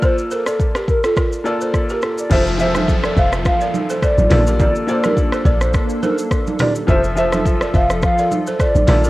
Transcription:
Already playing: grand piano A#3 F4 A4 D5
0.02 balafon F4 A#4, soft synth lead C5, kick, shaker
0.18 shaker
0.31 balafon A4 C5, soft synth lead A#4, shaker
0.46 soft synth lead A4, balafon A#4 D5, cross-stick, shaker
0.60 kick, shaker
0.75 balafon G4 A#4, cross-stick, shaker
0.88 soft synth lead A#4, kick, shaker
1.04 balafon F4 A4, soft synth lead A4, cross-stick, shaker
1.17 balafon F4 A#4, kick, cross-stick, shaker
1.33 shaker
1.44 grand piano A#3 F4 A4 D5, balafon A#4 D5, soft synth lead D5, shaker
1.61 balafon A4 C5, shaker
1.74 kick, cross-stick, shaker
1.89 balafon G4 A#4, soft synth lead A#4, shaker
2.02 balafon F4 A4, cross-stick, shaker
2.18 soft synth lead D5, shaker
2.30 log drum bass F1, grand piano F3 F4 A4 E5, analog synth pad F3 F4 A4, soft synth lead C5, kick, crash, downlifter, low conga, shaker
2.47 shaker
2.58 grand piano F3 F4 G#4 E5, soft synth lead C5, balafon C5 E5, shaker
2.66 grand piano A4
2.75 balafon A4 C5, soft synth lead E5, cross-stick, high conga, shaker
2.88 kick, shaker
3.04 balafon A#4 D5, cross-stick, shaker
3.17 log drum bass F1, balafon C5 E5, soft synth lead F5, kick, shaker
3.33 cross-stick, shaker
3.45 soft synth lead F5, kick, cross-stick, shaker
3.61 balafon A#4 D5, shaker
3.74 high conga, shaker
3.90 balafon A4 C5, shaker
4.02 balafon A4 C5, soft synth lead D5, kick, cross-stick, shaker
4.18 log drum bass A1, high conga, shaker
4.30 log drum bass A#1, grand piano A#3 F4 A4 D5, analog synth pad A#3 D4 A4, balafon A#4 D5, cross-stick, mid tom, open hi-hat, high conga, low conga, shaker
4.47 balafon G4 A#4, shaker
4.60 soft synth lead D5, kick, low conga, shaker
4.75 shaker
4.87 grand piano A#3 F4 A4 D5, balafon A#4 D5, soft synth lead C5, shaker
5.04 balafon G4 A#4, soft synth lead A#4, cross-stick, high conga, shaker
5.17 kick, shaker
5.32 balafon A4 C5, cross-stick, shaker
5.45 log drum bass A#1, balafon A#4 D5, soft synth lead D5, kick, shaker
5.61 soft synth lead C5, cross-stick, shaker
5.74 kick, cross-stick, shaker
5.90 shaker
6.03 balafon A4 C5, soft synth lead A#4, high conga, shaker
6.18 shaker
6.31 kick, cross-stick, shaker
6.47 high conga, shaker
6.59 balafon G4 A#4, soft synth lead D5, cross-stick, mid tom, open hi-hat, high conga, low conga, shaker
6.76 shaker
6.87 log drum bass F1, grand piano F3 F4 A4 E5, analog synth pad F3 F4 A4, soft synth lead C5, kick, low conga, shaker
7.04 shaker
7.15 grand piano F3 F4 A4 E5, soft synth lead C5, balafon C5 E5, shaker
7.32 balafon A4 C5, soft synth lead E5, cross-stick, high conga, shaker
7.45 kick, shaker
7.61 balafon A#4 D5, cross-stick, shaker
7.74 log drum bass F1, balafon C5 E5, soft synth lead F5, kick, shaker
7.90 cross-stick, shaker
8.02 soft synth lead F5, kick, cross-stick, shaker
8.18 balafon A#4 D5, shaker
8.31 high conga, shaker
8.47 balafon A4 C5, shaker
8.60 balafon A4 C5, soft synth lead D5, kick, cross-stick, shaker
8.75 log drum bass A1, high conga, shaker
8.87 log drum bass A#1, grand piano A#3 F4 A4 D5, analog synth pad A#3 D4 A4, balafon A#4 D5, cross-stick, mid tom, open hi-hat, high conga, low conga, shaker
9.04 balafon G4 A#4, shaker

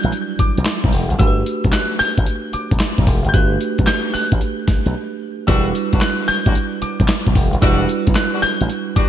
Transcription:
Already playing: tine electric piano F#3 G3 D4 E4 F#4 D5, grand piano G6
0.03 slap bass A1, closed hi-hat
0.12 closed hi-hat, tambourine
0.39 grand piano D6, muted slap bass stroke, kick, closed hi-hat
0.57 slap bass B1, closed hi-hat
0.65 snare, clap, closed hi-hat, tambourine
0.84 slap bass B1, kick
0.92 slap bass E1, open hi-hat, tambourine
1.10 slap bass F#1, closed hi-hat
1.18 slap bass G1, tine electric piano A3 D4 F#4 G4 A#4, grand piano E6, kick, closed hi-hat, tambourine
1.27 tine electric piano B4
1.46 closed hi-hat, tambourine
1.64 slap bass B1, kick, closed hi-hat
1.72 grand piano F#6, snare, clap, closed hi-hat, tambourine
1.99 grand piano G6, muted slap bass stroke, open hi-hat, tambourine
2.18 slap bass A1, kick, closed hi-hat
2.26 closed hi-hat, tambourine
2.53 grand piano D6, muted slap bass stroke, closed hi-hat
2.71 slap bass B1, kick, closed hi-hat
2.79 snare, clap, closed hi-hat, tambourine
2.98 slap bass B1, kick
3.07 slap bass E1, kick, open hi-hat, tambourine
3.25 slap bass F#1, closed hi-hat
3.29 grand piano G6
3.33 slap bass G1, tine electric piano A3 D4 F#4 G4 B4, grand piano F#6, kick, closed hi-hat, tambourine
3.61 closed hi-hat, tambourine
3.78 slap bass B1, kick, closed hi-hat
3.87 grand piano G6, snare, clap, closed hi-hat, tambourine
4.14 grand piano F#6, muted slap bass stroke, open hi-hat, tambourine
4.32 slap bass A1, kick, closed hi-hat
4.41 closed hi-hat, tambourine
4.68 muted slap bass stroke, kick, snare, closed hi-hat
4.86 slap bass B1, closed hi-hat
5.47 slap bass E1, tine electric piano G3 D4 E4 F#4 B4, horn section G3 D4 F#4, grand piano E6, kick, closed hi-hat, tambourine
5.75 closed hi-hat, tambourine
5.92 slap bass B1, horn section G3 D4 F#4, kick, closed hi-hat
6.01 grand piano F#6, snare, clap, closed hi-hat, tambourine
6.28 grand piano G6, muted slap bass stroke, open hi-hat, tambourine
6.46 slap bass A1, horn section G3 D4 F#4, kick, closed hi-hat
6.55 closed hi-hat, tambourine
6.82 grand piano D6, muted slap bass stroke, closed hi-hat
7.00 slap bass B1, kick, closed hi-hat
7.08 snare, clap, closed hi-hat, tambourine
7.27 slap bass B1, kick
7.35 slap bass E1, kick, open hi-hat, tambourine
7.53 slap bass F#1, closed hi-hat
7.61 slap bass E1, tine electric piano G3 D4 E4 F#4 B4, horn section G3 D4 F#4, grand piano E6, kick, closed hi-hat, tambourine
7.89 closed hi-hat, tambourine
8.07 slap bass B1, kick, closed hi-hat
8.15 grand piano F#6, snare, clap, closed hi-hat, tambourine
8.34 horn section G3 D4 F#4
8.42 grand piano G6, muted slap bass stroke, open hi-hat, tambourine
8.61 slap bass A1, closed hi-hat
8.69 closed hi-hat, tambourine
8.96 horn section G3 D4 F#4, grand piano D6, muted slap bass stroke, kick, closed hi-hat

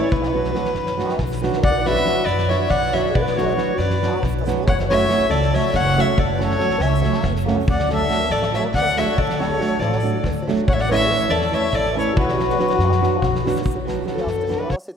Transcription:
Already playing: violin C#5
0.11 upright bass B1, violin B4, kick
0.23 snare
0.33 nylon-string guitar F#3 B3 D4 F#4
0.44 snare
0.54 nylon-string guitar F#3 B3 D4 F#4, snare
0.65 snare
0.75 upright bass F#2, snare
0.86 snare
0.97 nylon-string guitar F#3 B3 D4 F#4, snare
1.09 snare
1.18 upright bass B1, kick, snare
1.31 snare
1.42 nylon-string guitar F#3 B3 D4 F#4, snare
1.53 snare
1.63 upright bass B1, accordion D5, violin F#5, kick
1.79 accordion D5, violin F#5
1.85 nylon-string guitar F#3 B3 D4 F#4, accordion B4, violin E5, snare
2.05 nylon-string guitar F#3 B3 D4 F#4, snare
2.24 upright bass F#2, accordion B4, violin D5, snare
2.38 snare
2.48 nylon-string guitar F#3 B3 D4 F#4, accordion C#5, violin E5, snare
2.68 upright bass B1, accordion D5, violin F#5, kick, snare
2.92 nylon-string guitar F#3 B3 D4 F#4, accordion C#5, violin E5, snare
3.13 upright bass B1, accordion B4, violin D5, kick
3.27 snare
3.36 nylon-string guitar F#3 B3 D4 F#4, accordion F#4, violin C#5, snare
3.57 nylon-string guitar F#3 B3 D4 F#4, snare
3.76 upright bass F#2, accordion B4, violin D5, snare
3.90 snare
4.02 nylon-string guitar F#3 B3 D4 F#4, snare
4.23 upright bass B1, kick, snare
4.46 nylon-string guitar F#3 B3 D4 F#4, snare
4.67 upright bass F#1, accordion C#5, violin F#5, kick
4.79 snare
4.89 nylon-string guitar F#3 A3 C#4 F#4, accordion C#5, violin E5, snare
5.09 nylon-string guitar F#3 A3 C#4 F#4, snare
5.29 upright bass C#2, accordion A4, violin D5, snare
5.42 snare
5.53 nylon-string guitar F#3 A3 C#4 F#4, accordion C#5, violin E5, snare
5.74 upright bass F#1, accordion C#5, violin F#5, kick, snare
5.96 nylon-string guitar F#3 A3 C#4 F#4, accordion C#5, violin E5, snare
6.17 upright bass F#1, accordion A4, violin D5, kick
6.33 accordion B4, violin D5
6.38 nylon-string guitar F#3 A3 C#4 F#4, snare
6.42 accordion A4, violin C#5
6.50 snare
6.58 nylon-string guitar F#3 A3 C#4 F#4, snare
6.70 snare
6.79 upright bass C#2, accordion C#5, violin E5, snare
7.02 nylon-string guitar F#3 A3 C#4 F#4, snare
7.14 snare
7.24 upright bass F#1, kick, snare
7.36 snare
7.46 nylon-string guitar F#3 A3 C#4 F#4, snare
7.68 upright bass D2, accordion D5, violin F#5, kick
7.79 snare
7.89 nylon-string guitar F#3 A3 D4 F#4, accordion A4, snare
7.94 violin E5
8.08 nylon-string guitar F#3 A3 D4 F#4, snare
8.30 upright bass A1, accordion A4, violin D5, snare
8.42 snare
8.52 nylon-string guitar F#3 A3 D4 F#4, accordion C#5, violin E5, snare
8.73 upright bass D2, accordion D5, violin F#5, kick, snare
8.97 nylon-string guitar F#3 A3 D4 F#4, accordion C#5, violin E5, snare
9.18 upright bass D2, accordion A4, violin D5, kick
9.30 snare
9.39 nylon-string guitar F#3 A3 D4 F#4, accordion A4, violin C#5, snare
9.59 nylon-string guitar F#3 A3 D4 F#4, snare
9.79 upright bass A1, accordion A4, violin D5, snare
9.92 snare
10.03 nylon-string guitar F#3 A3 D4 F#4
10.23 upright bass D2, kick, snare
10.47 nylon-string guitar F#3 A3 D4 F#4, snare
10.68 upright bass A1, accordion C#5, violin F#5, kick
10.73 accordion C#5, violin E5
10.79 accordion D5, violin F#5, snare
10.89 nylon-string guitar E3 A3 C#4 E4, accordion C#5, violin E5, snare
11.08 nylon-string guitar E3 A3 C#4 E4, snare
11.29 upright bass E2, accordion A4, violin D5, snare
11.41 snare
11.52 nylon-string guitar E3 A3 C#4 E4, accordion C#5, violin E5, snare
11.73 upright bass A1, accordion A4, violin D5, kick, snare
11.95 nylon-string guitar E3 A3 C#4 E4, accordion A4
11.99 violin C#5
12.16 upright bass B1, accordion F#4, violin B4, kick
12.28 snare
12.39 nylon-string guitar F#3 B3 D4 F#4, snare
12.50 snare
12.59 nylon-string guitar F#3 B3 D4 F#4, snare
12.70 snare
12.78 upright bass F#2, snare
12.92 snare
13.01 nylon-string guitar F#3 B3 D4 F#4, snare
13.22 upright bass B1, kick, snare
13.35 snare
13.45 nylon-string guitar F#3 B3 D4 F#4, snare
13.56 snare
13.66 upright bass B1, kick
13.86 nylon-string guitar F#3 B3 D4 F#4, snare
14.05 nylon-string guitar F#3 B3 D4 F#4, snare
14.10 violin A4
14.17 snare
14.26 upright bass F#2, snare
14.48 nylon-string guitar F#3 B3 D4 F#4, snare
14.53 violin B4
14.70 upright bass B1, violin C#5, kick, snare

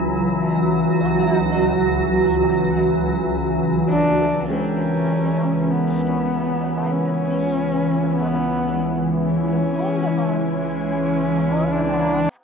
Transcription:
Already playing: synth drone C#2 E3, ambient pad C#2 F#3 F#4, singing bowl E3 E4
3.90 horsehead fiddle D4
4.49 synth drone C#2 E3, ambient pad E3, singing bowl G#3 G#4, horsehead fiddle C#4
5.49 ambient pad G#3
5.70 horsehead fiddle B3
6.92 horsehead fiddle C#4
7.04 ambient pad E4
8.11 horsehead fiddle B3
9.32 horsehead fiddle C#4
10.52 horsehead fiddle C#4
11.71 horsehead fiddle D4

